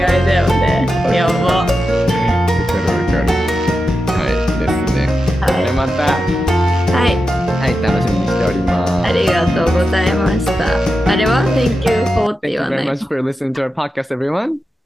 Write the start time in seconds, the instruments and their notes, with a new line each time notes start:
0.07 upright bass F1, steel-string acoustic guitar C3 F3 A3 C4 F4, grand piano F3 F4 F5, cuban tres C5, high bongo, high conga, long guiro, maracas
0.28 high bongo, high conga, maracas
0.47 grand piano A3 A4 C5, cuban tres A4, high bongo, high conga, short guiro, maracas
0.67 upright bass C2, high bongo, high conga, short guiro, maracas
0.87 grand piano F3 F4 F5, cuban tres F4, muted steel-string acoustic guitar stroke, high bongo, high conga, long guiro, maracas
0.97 upright bass F2
1.07 upright bass C2, grand piano A3 A4 C5, high conga, maracas
1.27 steel-string acoustic guitar F3 A3 C4 F4, grand piano A3 A4 C5, cuban tres F5, high bongo, low bongo, high conga, short guiro, maracas
1.47 upright bass A1, grand piano F3 F4 F5, steel-string acoustic guitar F3 A3 C4 F4, cuban tres D#5, high bongo, high conga, short guiro, maracas
1.66 upright bass A#1, steel-string acoustic guitar F3 A#3 C#4 F4, cuban tres C#5, high bongo, high conga, long guiro, maracas
1.88 grand piano A#3 A#4 C#5, high conga, maracas
2.08 cuban tres A4, high bongo, high conga, short guiro, maracas
2.28 upright bass F2, grand piano F3 F4 F5, short guiro, maracas
2.47 cuban tres A#4, muted steel-string acoustic guitar stroke, high bongo, high conga, long guiro, maracas
2.57 upright bass A#2
2.67 upright bass F2, grand piano A#3 A#4 C#5, cuban tres A#4, high conga, maracas
2.87 steel-string acoustic guitar F3 A#3 C#4 F4, grand piano F3 F4 F5, high bongo, low bongo, high conga, short guiro, maracas
3.07 upright bass A#1, steel-string acoustic guitar A#3 C#4 F4, high conga, short guiro, maracas
3.27 upright bass D#2, steel-string acoustic guitar D#3 A#3 D#4 F#4, grand piano F#3 F#4 F#5, cuban tres A4, high bongo, high conga, long guiro, maracas
3.48 cuban tres A#4, high bongo, high conga, maracas
3.67 grand piano A#3 A#4 D#5, high bongo, high conga, short guiro, maracas
3.87 upright bass A#1, high bongo, high conga, short guiro, maracas
4.07 grand piano F#3 F#4 F#5, cuban tres D#5, muted steel-string acoustic guitar stroke, high bongo, high conga, long guiro, maracas
4.17 upright bass D#3
4.27 upright bass A#1, grand piano A#3 A#4 D#5, high conga, maracas
4.47 steel-string acoustic guitar D#3 A#3 D#4 F#4, grand piano A#3 A#4 D#5, high bongo, low bongo, high conga, short guiro, maracas
4.67 upright bass D#2, grand piano F#3 F#4 F#5, steel-string acoustic guitar A#3 D#4 F#4, high bongo, high conga, short guiro, maracas
4.87 upright bass C2, steel-string acoustic guitar C4 D#4 F#4, high bongo, high conga, long guiro, maracas
5.07 grand piano C4 C5 D#5, high conga, maracas
5.27 high bongo, high conga, short guiro, maracas
5.47 upright bass F#2, grand piano F#3 F#4 F#5, cuban tres C5, short guiro, maracas
5.67 muted steel-string acoustic guitar stroke, high bongo, high conga, long guiro, maracas
5.76 upright bass C3
5.86 upright bass F#2, grand piano C4 C5 D#5, high conga, maracas
6.07 grand piano F#3 F#4 F#5, steel-string acoustic guitar C4 D#4 F#4, cuban tres A#4, high bongo, low bongo, high conga, short guiro, maracas
6.27 upright bass D#2, steel-string acoustic guitar D#4 F#4, high conga, short guiro, maracas
6.46 upright bass F2, steel-string acoustic guitar C3 F3 A3 C4 F4, grand piano F3 F4 F5, cuban tres A4, high bongo, high conga, long guiro, maracas
6.67 high bongo, high conga, maracas
6.87 grand piano A3 A4 C5, high bongo, high conga, short guiro, maracas
7.07 upright bass C2, high bongo, high conga, short guiro, maracas
7.27 grand piano F3 F4 F5, muted steel-string acoustic guitar stroke, high bongo, high conga, long guiro, maracas
7.37 upright bass F3
7.47 upright bass C2, grand piano A3 A4 C5, high conga, maracas
7.67 upright bass D#2, steel-string acoustic guitar F3 A3 C4 F4, grand piano A3 A4 C5, high bongo, low bongo, high conga, short guiro, maracas
7.87 upright bass C2, grand piano F3 F4 F5, steel-string acoustic guitar F3 A3 C4 F4, high bongo, high conga, short guiro, maracas
8.07 upright bass A#1, steel-string acoustic guitar F3 A#3 C#4 F4 C5, high bongo, high conga, long guiro, maracas
8.27 grand piano A#3 A#4 C5, high conga, maracas
8.47 high bongo, high conga, short guiro, maracas
8.67 upright bass F2, grand piano F3 F4 F5, short guiro, maracas
8.87 muted steel-string acoustic guitar stroke, high bongo, high conga, long guiro, maracas
8.97 upright bass A#2
9.06 upright bass F2, grand piano A#3 A#4 C5, high conga, maracas
9.27 grand piano F3 F4 F5, steel-string acoustic guitar A#3 C#4 F4 C5, cuban tres D#5, high bongo, low bongo, high conga, short guiro, maracas
9.46 upright bass C#2, steel-string acoustic guitar A#3 C#4 F4 C5, high conga, short guiro, maracas
9.65 upright bass D#2, steel-string acoustic guitar D#3 A#3 D#4 F#4, grand piano F#3 F#4 F#5, high bongo, high conga, long guiro, maracas
9.86 high bongo, high conga, maracas
10.06 grand piano A#3 A#4 D#5, high bongo, high conga, short guiro, maracas
10.26 upright bass A#1, high bongo, high conga, short guiro, maracas
10.46 grand piano F#3 F#4 F#5, cuban tres C#5, muted steel-string acoustic guitar stroke, high bongo, high conga, long guiro, maracas
10.56 upright bass D#3
10.66 upright bass A#1, grand piano A#3 A#4 D#5, high conga, maracas
10.86 steel-string acoustic guitar D#3 A#3 D#4 F#4, grand piano A#3 A#4 D#5, high bongo, low bongo, high conga, short guiro, maracas
11.06 upright bass D#2, grand piano F#3 F#4 F#5, steel-string acoustic guitar A#3 D#4 F#4, high bongo, high conga, short guiro, maracas
11.26 upright bass C2, steel-string acoustic guitar C4 D#4 F#4, high bongo, high conga, long guiro, maracas
11.46 grand piano C4 C5 D#5, high conga, maracas
11.66 high bongo, high conga, short guiro, maracas
11.85 upright bass F#2, grand piano F#3 F#4 D#5, cuban tres F5, short guiro, maracas
12.06 muted steel-string acoustic guitar stroke, high bongo, high conga, long guiro, maracas
12.16 upright bass C3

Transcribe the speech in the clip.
だよね。やば。わかるわかる。はい、ですね。じゃあはい。また、はい。はい、楽しみにしております。ありがとうございました。Ariba, thank you for Thank you very much for listening to our podcast, everyone.